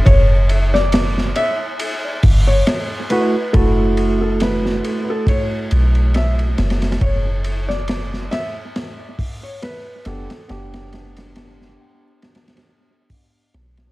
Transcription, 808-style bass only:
X:1
M:4/4
L:1/8
Q:"Swing 16ths" 1/4=69
K:F#phr
V:1 name="808-style bass" clef=bass
F,,,3 z2 G,,, z2 | F,,,3 z2 B,,,2 F,,, | F,,,3 z4 F,,, | F,,,3 z4 B,,, |]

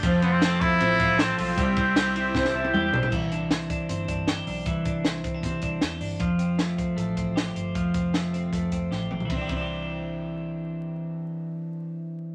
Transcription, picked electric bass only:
X:1
M:4/4
L:1/8
Q:1/4=155
K:C
V:1 name="Picked electric bass" clef=bass
F,,,4 A,,, A,,,2 B,,, | C,, C,,3 C, C,, E,, B,,, | C,,4 G,,, G,,,2 B,,, | C,, C,,3 C, C,, E,, G,,, |
F,,,4 A,,, A,,,2 G,,, | F,,, F,,,3 F,, F,,, A,,, B,,, | C,, C,,6- C,,- | C,,8 |]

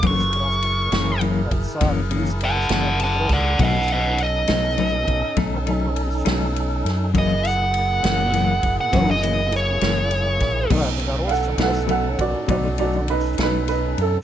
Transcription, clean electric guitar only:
X:1
M:12/8
L:1/8
Q:3/8=67
K:Bmix
V:1 name="Clean electric guitar"
[F,,E,^A,C] z2 [E,A,C] [F,,E,A,C] z [F,,E,A,C] [E,A,C] z [E,A,C] z2 | [B,,F,A,D] z2 [F,A,D] [B,,F,A,D] z [B,,F,A,D] [F,A,D] z [F,A,D] z2 | [F,,E,^A,C] z2 [E,A,C] [F,,E,A,C] z [F,,E,A,C] [E,A,C] z [E,A,C] z2 | [B,,F,A,D] z2 [F,A,D] [B,,F,A,D] z [B,,F,A,D] [F,A,D] z [F,A,D] z2 |]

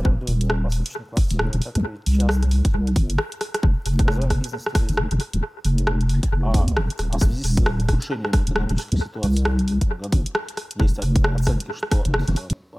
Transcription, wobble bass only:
X:1
M:4/4
L:1/16
Q:"Swing 16ths" 1/4=134
K:Cphr
V:1 name="Wobble bass" clef=bass
E,,, z E,,,4- E,,, z4 E,,,2 E,,, z D,, | z2 C,,4- C,, z C,,2 G,,,2 z4 | F,,, z F,,,4- F,,, z4 F,,,2 F,,, z E,,, | z2 F,,,4- F,,, z F,,,2 F,, C,, F,,, z E,,,2 |
E,,, z E,,,4- E,,, z4 E,,,2 E,,, z D,, | z2 C,,4- C,, z3 G,,, z4 z | F,,, z F,,,4- F,,, z4 F,,,2 F,,, z E,,, |]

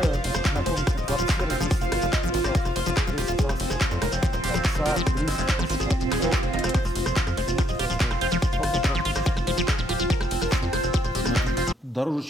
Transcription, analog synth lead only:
X:1
M:4/4
L:1/16
Q:1/4=143
K:Fm
V:1 name="Analog synth lead"
c F F c F F c F F e F F f F c F | F f F F e F F c F F c F A F G F | A C C A C C B C C c C C d C B C | C c C C c C C A C C A C G C E C |
c F F c F F c F F e F F f F c F | F f F F e F F c F F c F A F G F | B C C B C C c C C c C C e C c C |]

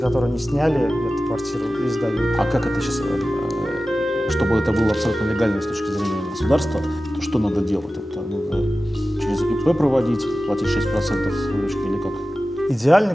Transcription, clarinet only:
X:1
M:5/4
L:1/16
Q:1/4=142
K:Eb
V:1 name="Clarinet"
z6 D2 F4 G8 | B2 c3/2 c/2 B2 A2 G2 F4 B2 c4 | B4 B2 c2 B4 A4 _G2 F2 | E8 z12 |
z6 D2 F4 G8 | B2 c2 B2 A2 G2 F6 z2 G2 |]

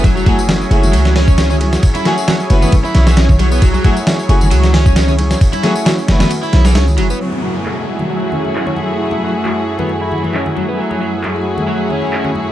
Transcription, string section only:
X:1
M:4/4
L:1/16
Q:"Swing 16ths" 1/4=134
K:F#m
V:1 name="String section"
z2 [A,EFG]2 z2 [A,EFG]2 z8 | z2 [A,EFG]2 z2 [A,EFB] z8 z | z2 [A,EFG]2 z2 [A,EFG]2 z8 | z2 [A,EFG]2 z2 [A,EFB] z8 z |
[A,EFG]16- | [A,EFG]16 | [A,EFG]16 |]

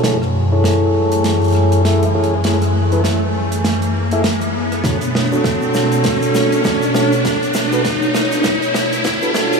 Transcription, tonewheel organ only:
X:1
M:4/4
L:1/16
Q:"Swing 16ths" 1/4=100
K:Bdor
V:1 name="Tonewheel organ"
[EGAc] z2 [EGAc]8- [EGAc] [EGAe] z [EGAc] z | [EGAc] z2 [EGAB] z6 z [EGAe] z4 | [DFAc] z2 [DFAc]8- [DFAc] [DFAd] z [DFAc] z | [DFAc] z2 [DFAB] z8 z [DFAB] [DFAc]2 |]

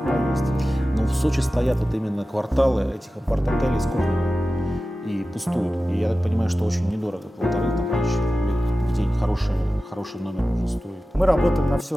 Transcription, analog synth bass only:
X:1
M:4/4
L:1/16
Q:"Swing 16ths" 1/4=61
K:Cm
V:1 name="Analog synth bass" clef=bass
C,,6 B,,,2 z2 C,,2 z G,,, =E,,,2 | F,,,4 z F,, F,,6 z2 =A,,,2 | B,,,6 A,,,2 z2 B,,,2 z F,,, ^F,,,2 |]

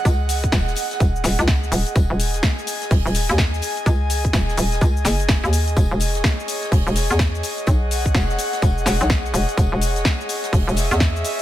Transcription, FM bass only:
X:1
M:4/4
L:1/16
Q:"Swing 16ths" 1/4=126
K:Ebphr
V:1 name="FM bass" clef=bass
D,,4 E,,,2 z2 E,,,2 E,,, D,,3 E,,, z | E,,, E,,,3 z4 E,,, E,,,2 E,,3 z2 | D,,4 E,,,2 E,,,2 D,,2 G,,,3 E,,3 | =E,,, E,,,3 z4 E,,, E,,,2 =E,,3 z2 |
=B,,,4 =E,,,2 z2 E,,,2 E,,, B,,,3 E,,, z | =E,,, E,,,3 z4 E,,, E,,,2 =E,,3 z2 |]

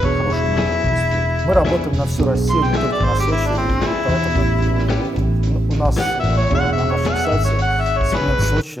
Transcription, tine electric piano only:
X:1
M:4/4
L:1/8
Q:"Swing 16ths" 1/4=111
K:Emix
V:1 name="Tine electric piano"
[B,DFG]8 | [B,DFG]8 | [B,CE=G]8 | [B,DFG]8 |]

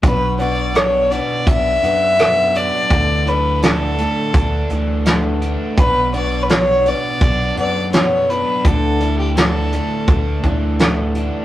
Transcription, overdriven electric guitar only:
X:1
M:4/4
L:1/8
Q:1/4=84
K:Bm
V:1 name="Overdriven electric guitar"
B,, F D B, D F, B, D | D, E D A, D E, A, D | B,, F D B, D F, B, D | D, E D A, D E, A, D |]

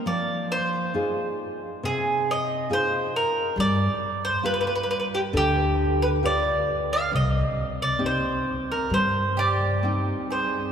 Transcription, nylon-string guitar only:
X:1
M:4/4
L:1/8
Q:1/4=68
K:Cm
V:1 name="Nylon-string guitar"
F,2 [EFA]2 C,2 [EFA]2 | G,2 [FG=B]2 D,2 [FGB]2 | C,2 [CEG]2 G,2 [CEg]2 |]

